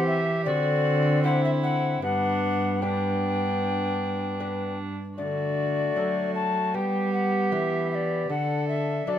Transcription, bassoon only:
Already playing: C4
0.47 C4
2.03 B3
2.82 B3
5.18 A3
6.75 B3
8.30 D4
9.08 D4

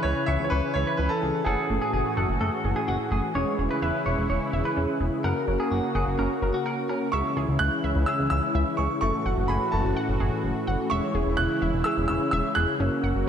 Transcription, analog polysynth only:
Already playing: E3 C#4 E4 G#5
1.46 A3 C#4 F#4 G#4
3.35 G#3 C#4 E4 G#4
5.24 A#3 C#4 F#4 A#4
7.13 G#3 C#4 E4 G#4 C#5
9.02 A3 C#4 F#4 A4
10.91 G#3 C#4 E4 G#4 C#5
12.80 A#3 C#4 F#4 A#4 C#5

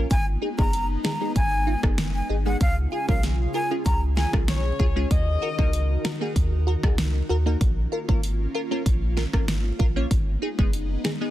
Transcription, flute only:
0.11 G#5
0.59 A#5
1.05 A#5
1.36 G#5
2.15 G#5
2.46 F#5
2.61 F5
2.92 G#5
3.09 F5
3.55 G#5
3.86 A#5
4.17 G#5

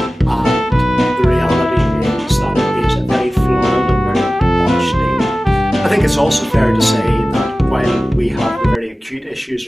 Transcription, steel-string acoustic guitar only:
0.45 B3 E4 F#4
0.98 B3 D#4 F#4
1.49 B3 E4 G4
2.02 B3 E4 G4
2.55 B3 D4 G4
3.09 B3 D4 G4
3.62 G3 C4 E4
4.15 G3 C4 E4
4.66 A3 C4 F4
5.19 A3 C4 F4
5.72 G3 B3 D4
6.25 G3 B3 D4
6.80 A3 C4 E4
7.33 A3 C4 E4
7.84 G3 C4 E4
8.37 G3 C4 E4

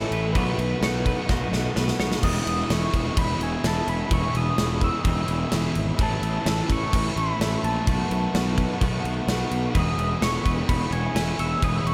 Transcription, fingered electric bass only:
0.11 A1
0.35 B1
0.58 B1
0.81 B1
1.30 B1
1.52 B1
1.76 B1
1.99 B1
2.23 E1
2.47 E1
2.70 E1
2.94 E1
3.17 E1
3.39 E1
3.64 E1
3.87 E1
4.11 E1
4.34 E1
4.58 E1
5.05 E1
5.29 E1
5.52 E1
5.76 G#1
5.99 A1
6.22 A1
6.46 A1
6.69 A1
6.94 A1
7.16 A1
7.39 A1
7.64 A#1
7.87 B1
8.11 B1
8.34 B1
8.81 B1
9.04 B1
9.27 B1
9.51 B1
9.75 E1
9.98 E1
10.22 E1
10.46 E1
10.69 E1
10.91 E1
11.15 E1
11.39 E1
11.63 E1
11.85 E1

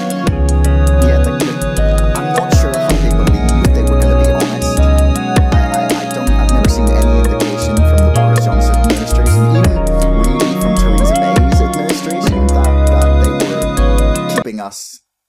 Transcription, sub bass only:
0.27 C#2
1.61 G#1
1.77 G#1
2.90 F#1
3.27 A#1
3.65 B1
4.61 C#2
4.77 C#2
6.27 G#1
6.64 A#1
7.61 D#2
7.77 D#2
8.15 A#2
8.52 A#1
8.90 A#1
9.11 A#1
9.27 A#2
9.64 D#1
10.61 F1
10.77 F1
12.27 C#2
13.62 G#1
13.77 G#1

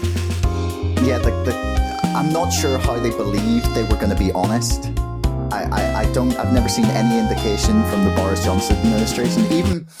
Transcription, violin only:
0.96 D#5
1.02 C#5
1.09 D#5
1.20 C#5
1.48 D#5
1.76 G5
2.56 F5
2.81 D#5
3.09 C#5
3.37 F5
5.78 E5
6.05 C5
6.31 E5
6.58 G5
6.84 G5
7.37 F5
7.64 D#5
8.44 G5
8.72 F5
9.24 C5

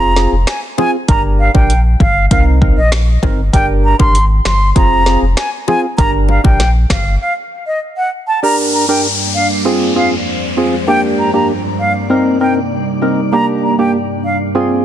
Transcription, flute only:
Already playing: A#5
0.48 G#5
0.78 G#5
1.09 A#5
1.40 F5
1.55 G5
2.01 F5
2.31 F5
2.77 D#5
3.54 G5
3.84 A#5
4.00 C6
4.46 C6
4.76 A#5
5.37 G#5
5.68 G#5
5.98 A#5
6.29 F5
6.45 G5
6.90 F5
7.21 F5
7.67 D#5
7.97 F#5
8.28 A5
8.43 A#5
8.74 A#5
8.89 G5
9.35 F5
9.96 F5
10.88 G5
11.19 A#5
11.34 A#5
11.80 F5
12.41 G5
13.33 A#5
13.63 A#5
13.79 G5
14.25 F5

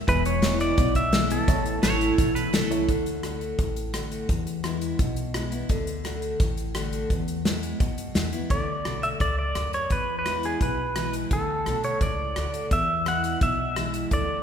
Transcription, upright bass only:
0.08 E1
0.78 B1
1.48 A1
1.83 A1
2.18 B1
2.54 C#2
2.89 D2
3.59 A1
4.29 E2
4.99 B1
5.70 D2
6.40 A1
7.10 E2
7.80 F#2
8.15 E2
8.50 D2
8.85 B1
9.20 C#2
9.55 D2
9.91 E2
10.61 B1
11.31 D2
11.66 B1
12.01 C#2
12.36 D2
12.71 E2
13.41 B1
14.11 D2

